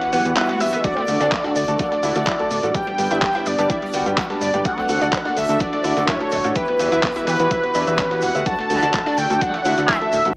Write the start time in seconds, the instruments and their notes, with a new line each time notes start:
Already playing: analog synth pad E3 E4 F#4 G4 B4, supersaw synth F#5, soft synth lead F#5
0.01 synth pluck B3, snare, closed hi-hat
0.13 analog synth bass E2, grand piano E3 B3 F#4 G4 F#5, synth pluck B3, open hi-hat, shaker
0.25 analog synth bass E2, synth pluck B3, closed hi-hat, shaker
0.36 grand piano E3 B3 F#4 G4 E5, synth pluck B3, snare, clap, closed hi-hat, shaker
0.49 synth pluck B3, snare, closed hi-hat
0.60 grand piano B3 F#4 G4 E5, synth pluck B3, soft synth lead E5, supersaw synth E5, open hi-hat, shaker
0.73 synth pluck B3, snare, closed hi-hat, shaker
0.84 grand piano D3 D4 F#4 A4 F#5, analog synth pad A3 D4, synth pluck F#4, soft synth lead D5, supersaw synth D5, kick, closed hi-hat, shaker
0.97 synth pluck A3, snare
1.07 analog synth bass D2, grand piano D3 D4 F#4 A4 F#5, synth pluck A3, open hi-hat, shaker
1.20 analog synth bass D2, grand piano D3 D4 F#4 A4 F#5, synth pluck D4, closed hi-hat, shaker
1.32 synth pluck A3, kick, snare, clap, closed hi-hat, shaker
1.44 grand piano D3 D4 F#4 A4 F#5, synth pluck D4, snare
1.55 analog synth bass D2, synth pluck A3, supersaw synth D5, soft synth lead D5, open hi-hat, shaker
1.68 analog synth bass D2, grand piano D3 D4 F#4 A4 A5, synth pluck A3, closed hi-hat, shaker
1.79 grand piano D3 D4 F#4 A4 F#5, synth pluck D4, kick, closed hi-hat, shaker
1.92 synth pluck A3, snare, closed hi-hat
2.03 analog synth bass D2, grand piano D3 D4 F#4 A4 F#5, synth pluck E4, open hi-hat, shaker
2.15 analog synth bass D2, grand piano D3 D4 F#4 A4 F#5, synth pluck A3, snare, closed hi-hat, shaker
2.27 synth pluck E4, kick, snare, clap, closed hi-hat, shaker
2.39 grand piano D3 D4 F#4 A4 A5, synth pluck A3, closed hi-hat
2.51 analog synth bass D1, synth pluck A3, open hi-hat, shaker
2.63 analog synth bass A1, grand piano G3 D4 F#4 A4 F#5, synth pluck A3, closed hi-hat, shaker
2.74 grand piano G3 D4 G4 B4 G5, analog synth pad B3 G4, synth pluck G4, supersaw synth G5, soft synth lead G5, kick, closed hi-hat, shaker
2.87 synth pluck G3, closed hi-hat
2.98 analog synth bass G1, synth pluck G3, grand piano G3 D4 G4 B4 G5, open hi-hat, shaker
3.10 analog synth bass G1, grand piano G3 D4 G4 B4 G5, synth pluck E4, closed hi-hat, shaker
3.22 synth pluck G3, supersaw synth G5, soft synth lead G5, kick, snare, clap, closed hi-hat, open hi-hat, shaker
3.35 grand piano G3 D4 G4 B4 G5, synth pluck E4, closed hi-hat
3.46 analog synth bass G1, synth pluck G3, supersaw synth D5, soft synth lead D5, open hi-hat, shaker
3.58 analog synth bass G1, grand piano G3 D4 G4 B4 A5, synth pluck G3, closed hi-hat, shaker
3.70 grand piano G3 D4 G4 B4 G5, synth pluck E4, kick, closed hi-hat, shaker
3.82 synth pluck G3, closed hi-hat
3.93 analog synth bass G1, grand piano G3 D4 G4 B4 G5, synth pluck F#4, open hi-hat, shaker
4.06 analog synth bass G1, grand piano G3 D4 G4 B4 G5, synth pluck G3, closed hi-hat, shaker
4.17 synth pluck F#4, kick, snare, clap, closed hi-hat, shaker
4.30 grand piano G3 D4 G4 B4 A5, synth pluck G3, snare, closed hi-hat
4.41 analog synth bass G1, synth pluck G3, supersaw synth D5, soft synth lead D5, open hi-hat, shaker
4.54 analog synth bass G1, grand piano D3 D4 G4 B4 G5, synth pluck G3, closed hi-hat, shaker
4.65 analog synth pad A3 F#4, grand piano D4 F#4 A4 F#5, synth pluck F#4, soft synth lead F#5, supersaw synth F#5, kick, closed hi-hat, shaker
4.78 synth pluck A3, snare
4.89 analog synth bass D2, grand piano D3 D4 F#4 A4 F#5, synth pluck A3, open hi-hat, shaker
5.01 analog synth bass D2, grand piano D3 D4 F#4 A4 F#5, synth pluck D4, closed hi-hat, shaker
5.13 synth pluck A3, kick, snare, clap, closed hi-hat, shaker
5.25 grand piano D3 D4 F#4 A4 F#5, synth pluck D4, snare
5.36 analog synth bass D2, synth pluck A3, soft synth lead E5, supersaw synth E5, open hi-hat, shaker
5.49 analog synth bass D2, grand piano D3 D4 F#4 A4 A5, synth pluck A3, closed hi-hat, shaker
5.60 grand piano D3 F#4 F#5, synth pluck D4, supersaw synth D5, soft synth lead D5, kick, closed hi-hat, shaker
5.73 synth pluck A3, snare, closed hi-hat
5.84 analog synth bass D2, grand piano D3 D4 F#4 A4 F#5, synth pluck E4, open hi-hat, shaker
5.97 analog synth bass D2, grand piano D3 D4 F#4 A4 F#5, synth pluck A3, snare, closed hi-hat, shaker
6.08 synth pluck E4, supersaw synth C#5, soft synth lead C#5, kick, snare, clap, closed hi-hat, shaker
6.20 grand piano D3 D4 F#4 A4 A5, synth pluck A3, closed hi-hat
6.32 analog synth bass D1, synth pluck A3, open hi-hat, shaker
6.44 analog synth bass A1, synth pluck A3, grand piano D4 F#4 A4 F#5, closed hi-hat, shaker
6.55 analog synth pad E3 E4 G4 B4, grand piano E3 B3 F#4 G4 E5, synth pluck G4, supersaw synth B4, soft synth lead B4, kick, closed hi-hat, shaker
6.68 synth pluck B3, closed hi-hat
6.79 analog synth bass E2, grand piano E3 B3 F#4 G4 E5, synth pluck B3, open hi-hat, shaker
6.92 analog synth bass E2, grand piano E3 B3 F#4 G4 E5, synth pluck E4, closed hi-hat, shaker
7.03 synth pluck B3, kick, snare, clap, closed hi-hat, open hi-hat, shaker
7.16 grand piano E3 B3 F#4 G4 E5, synth pluck E4, closed hi-hat
7.27 analog synth bass E2, synth pluck B3, supersaw synth B4, soft synth lead B4, snare, open hi-hat, shaker
7.39 analog synth bass E2, grand piano E3 B3 F#4 G4 F#5, synth pluck B3, closed hi-hat, shaker
7.51 grand piano E3 B3 F#4 G4 E5, synth pluck E4, kick, closed hi-hat, shaker
7.64 synth pluck B3, closed hi-hat
7.75 analog synth bass E2, grand piano E3 B3 F#4 G4 E5, synth pluck D4, open hi-hat, shaker
7.87 analog synth bass E2, grand piano E3 B3 F#4 G4 E5, synth pluck B3, closed hi-hat, shaker
7.98 synth pluck C#4, kick, snare, clap, closed hi-hat, shaker
8.11 grand piano E3 B3 F#4 G4 F#5, synth pluck B3, snare, closed hi-hat
8.21 analog synth bass E1, synth pluck B3, supersaw synth F#5, soft synth lead F#5, open hi-hat, shaker
8.35 analog synth bass D2, grand piano B3 F#4 G4 E5, synth pluck B3, closed hi-hat, shaker
8.46 grand piano D3 D4 F#4 A4 F#5, analog synth pad A3 D4, synth pluck F#4, soft synth lead A5, supersaw synth A5, kick, closed hi-hat, shaker
8.59 synth pluck A3, snare
8.70 analog synth bass D2, grand piano D3 D4 F#4 A4 F#5, synth pluck A3, open hi-hat, shaker
8.82 analog synth bass D2, grand piano D3 D4 F#4 A4 F#5, synth pluck D4, closed hi-hat, shaker
8.94 synth pluck A3, kick, snare, clap, closed hi-hat, shaker
9.06 grand piano D3 D4 F#4 A4 F#5, synth pluck D4, snare
9.18 analog synth bass D2, synth pluck A3, soft synth lead G5, supersaw synth G5, open hi-hat, shaker
9.30 analog synth bass D2, grand piano D3 D4 F#4 A4 A5, synth pluck A3, closed hi-hat, shaker
9.41 grand piano D3 D4 F#4 A4 F#5, synth pluck D4, soft synth lead F#5, supersaw synth F#5, kick, closed hi-hat, shaker
9.54 synth pluck A3, snare, closed hi-hat
9.65 analog synth bass D2, grand piano D3 D4 F#4 A4 F#5, synth pluck E4, open hi-hat, shaker
9.77 analog synth bass D2, grand piano D3 D4 F#4 A4 F#5, synth pluck A3, snare, closed hi-hat, shaker
9.88 synth pluck E4, soft synth lead E5, supersaw synth E5, kick, snare, clap, closed hi-hat, shaker
10.01 grand piano D3 D4 F#4 A4 A5, synth pluck A3, closed hi-hat
10.12 analog synth bass D1, synth pluck A3, open hi-hat, shaker
10.25 analog synth bass A1, grand piano G3 D4 F#4 A4 F#5, synth pluck A3, closed hi-hat, shaker